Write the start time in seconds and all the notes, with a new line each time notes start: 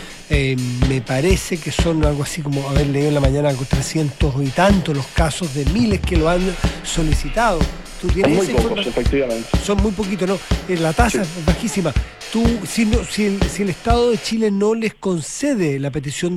0.10 open hi-hat
0.33 kick, closed hi-hat
0.58 open hi-hat
0.82 kick, snare, closed hi-hat
1.07 open hi-hat
1.30 kick, closed hi-hat
1.55 open hi-hat
1.79 kick, snare, closed hi-hat
2.03 kick, open hi-hat
2.27 closed hi-hat, tambourine
2.52 open hi-hat, tambourine
2.76 kick, snare, closed hi-hat, tambourine
3.01 open hi-hat, tambourine
3.24 kick, closed hi-hat, tambourine
3.49 open hi-hat, tambourine
3.73 kick, snare, closed hi-hat, tambourine
3.98 open hi-hat
4.21 kick, closed hi-hat, tambourine
4.46 open hi-hat, tambourine
4.70 kick, snare, closed hi-hat, tambourine
4.94 open hi-hat, tambourine
5.18 kick, closed hi-hat
5.43 open hi-hat, tambourine
5.67 kick, snare, tambourine
5.79 high tom
5.91 mid tom, tambourine
6.04 floor tom
6.15 kick, crash, tambourine
6.39 open hi-hat, tambourine
6.63 kick, snare, hi-hat pedal, ride, tambourine
6.88 open hi-hat, tambourine
7.12 kick, hi-hat pedal, ride, tambourine
7.37 open hi-hat, tambourine
7.61 kick, snare, hi-hat pedal, ride, tambourine
7.85 open hi-hat, tambourine
8.09 kick, hi-hat pedal, ride, tambourine
8.34 open hi-hat, tambourine
8.58 kick, snare, hi-hat pedal, ride, tambourine
8.82 open hi-hat, tambourine
9.06 kick, hi-hat pedal, ride, tambourine
9.30 open hi-hat, tambourine
9.54 kick, snare, hi-hat pedal, ride, tambourine
9.79 kick, open hi-hat, tambourine
10.03 hi-hat pedal, ride, tambourine
10.27 open hi-hat, tambourine
10.51 kick, snare, hi-hat pedal, ride, tambourine
10.76 open hi-hat, tambourine
10.99 kick, hi-hat pedal, ride, tambourine
11.23 open hi-hat, tambourine
11.48 kick, snare, hi-hat pedal, ride, tambourine
11.72 open hi-hat, tambourine
11.96 kick, hi-hat pedal, ride, tambourine
12.21 open hi-hat, tambourine
12.45 kick, snare, hi-hat pedal, ride, tambourine
12.69 open hi-hat, tambourine
12.93 kick, hi-hat pedal, ride, tambourine
13.18 open hi-hat, tambourine
13.42 kick, snare, hi-hat pedal, ride, tambourine
13.66 open hi-hat
13.90 kick, hi-hat pedal, ride, tambourine
14.15 open hi-hat, tambourine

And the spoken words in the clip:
Eh, me parece que son algo así como haber leído en la mañana algo 300 y tantos los casos de miles que lo han solicitado. ¿Tú tienes son muy pocos, efectivamente. Son muy poquitos, ¿no? Eh, la tasa sí. es bajísima. Tú, si, no, si, el, si el Estado de Chile no les concede la petición